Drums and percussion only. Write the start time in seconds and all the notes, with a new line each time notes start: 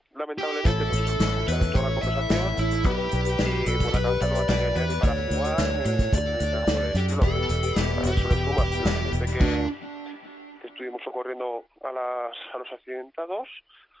0.65 kick, closed hi-hat
0.93 closed hi-hat
1.07 closed hi-hat
1.20 snare, closed hi-hat
1.48 closed hi-hat
1.61 kick, closed hi-hat
1.75 kick, closed hi-hat
2.03 closed hi-hat
2.30 snare, closed hi-hat
2.57 closed hi-hat
2.71 closed hi-hat
2.84 kick, closed hi-hat
3.11 closed hi-hat
3.25 closed hi-hat
3.39 snare, closed hi-hat
3.66 closed hi-hat
3.80 kick, snare, closed hi-hat
3.94 kick, closed hi-hat
4.21 closed hi-hat
4.35 closed hi-hat
4.48 snare, closed hi-hat
4.76 closed hi-hat
4.90 closed hi-hat
5.03 kick, closed hi-hat
5.31 closed hi-hat
5.44 closed hi-hat
5.58 snare, closed hi-hat
5.85 closed hi-hat
5.99 kick, closed hi-hat
6.13 kick, closed hi-hat
6.40 closed hi-hat
6.67 snare, closed hi-hat
6.95 closed hi-hat
7.08 closed hi-hat
7.22 kick, closed hi-hat
7.49 closed hi-hat
7.63 closed hi-hat
7.76 snare, closed hi-hat
8.04 closed hi-hat
8.17 kick, closed hi-hat
8.30 kick, closed hi-hat
8.58 kick, closed hi-hat
8.72 closed hi-hat
8.85 snare, closed hi-hat
9.13 closed hi-hat
9.27 closed hi-hat
9.41 kick, crash